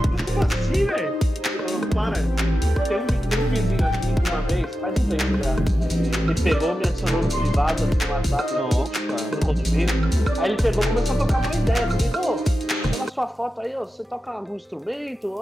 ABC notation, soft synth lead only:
X:1
M:4/4
L:1/16
Q:"Swing 16ths" 1/4=128
K:Am
V:1 name="Soft synth lead"
z6 z _e e z6 z | z6 z d d z3 A z3 | g z2 f f z8 z3 | z6 z d d z3 A z c' c' |
z6 z _e e z6 z | z6 z d d z3 A z3 | g z2 f f z8 z3 |]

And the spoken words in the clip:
Como assim, velho? Não para. Tem um, tem um vizinho aqui que uma vez, faz um tempo já, é, que ele pegou, me adicionou no privado aqui no WhatsApp, no condomínio. Aí ele pegou e começou a trocar uma ideia comigo. Ô, pela sua foto aí, ô, você toca algum instrumento?